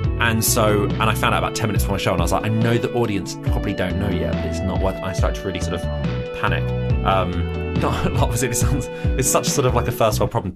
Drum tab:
HH |xxxxxxxxxxxxxxxx|xxxxxx-xxxxxxxxx|xxxxxx-xxxxxxxxx|
SD |----o-----o-o---|----o-o-----o---|----o-------o---|
BD |o-------o-o-----|o-----o-o-------|o-----o-o-o-----|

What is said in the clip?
And so, and I found out about ten minutes before my show, and I was like, I know the audience probably don't know yet, but it's not worth. I started to really sort of panic. Um, not obviously it sounds it's such sort of like a first world problem to